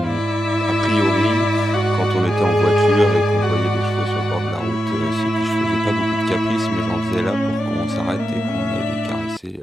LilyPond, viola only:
\new Staff \with { instrumentName = "Viola" } { \time 4/4 \key a \phrygian \tempo 4 = 51 e'4. fis'8 gis'4 fis'4 | e'2~ e'16 cis'16 d'16 cis'16 bes16 cis'16 d'16 e'16 | }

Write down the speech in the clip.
a priori, quand on était en voiture et qu'on voyait des chevaux sur le bord de la route, euh, c'était, je faisais pas beaucoup de caprices, mais j'en faisais là pour qu'on s'arrête et qu'on aille les caresser.